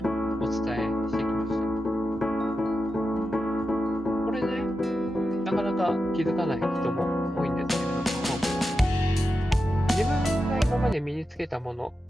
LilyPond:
<<
  \new Staff \with { instrumentName = "Upright piano" } { \time 6/8 \key a \mixolydian \tempo 4. = 55 <a cis' e'>8 <a cis' e'>8 <a cis' e'>8 <a cis' e'>8 <a cis' e'>8 <a cis' e'>8 | <a cis' e'>8 <a cis' e'>8 <a cis' e'>8 <a cis' e'>8 <a cis' e'>8 <a cis' e'>8 | <g b e'>8 <g b e'>8 <g b e'>8 <g b e'>8 <g b e'>8 <g b e'>8 | <eis b cis'>8 <eis b cis'>8 <eis b cis'>8 <eis b cis'>8 <eis b cis'>8 <eis b cis' gis' gis''>8 |
\key fis \minor <fis' fis''>4 <a' a''>8 <fis' fis''>8 <e' e''>8 <d' d''>8 | }
  \new Staff \with { instrumentName = "Upright piano" } { \time 6/8 \key a \mixolydian r2. | r2. | r2. | r2. |
\key fis \minor <fis a e'>2. | }
  \new Staff \with { instrumentName = "Analog synth pad" } { \clef bass \time 6/8 \key a \mixolydian r2. | r2. | r2. | r2. |
\key fis \minor <e fis a e'>2. | }
  \new Staff \with { instrumentName = "Fingered electric bass" } { \clef bass \time 6/8 \key a \mixolydian r2. | r2. | r2. | r2. |
\key fis \minor fis,,4 fis,,4. b,,8 | }
  \new DrumStaff \with { instrumentName = "Drums" } \drummode { \time 6/8 r4. r4. | r4. r4. | r4. r4. | r4. sn8 sn16 sn16 sn16 sn16 |
<cymc bd>8 hh8 <hh bd>8 <hh sn>8 hh8 <hh bd>8 | }
>>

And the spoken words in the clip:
お伝えしてきました。これね、なかなか気づかない人も多いんですけれども、自分が今まで身につけたもの